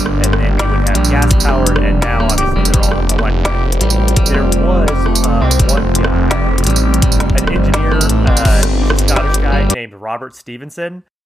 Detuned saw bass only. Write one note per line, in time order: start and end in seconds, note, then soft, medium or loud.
0.00 0.40 G1 loud
0.41 0.94 G1 loud
0.95 1.47 A#1 loud
1.49 2.54 F1 loud
2.56 2.72 F1 loud
2.74 3.26 F1 loud
3.27 3.79 F1 loud
3.81 4.33 A1 loud
4.34 5.40 F1 medium
5.42 5.58 C2 loud
5.60 6.12 F1 loud
6.13 6.65 F1 loud
6.67 7.19 A1 loud
7.20 7.54 F1 loud
7.56 8.08 G1 loud
8.09 8.44 A1 loud
8.45 9.15 G1 loud
9.16 9.69 G1 loud
9.70 9.74 G2 loud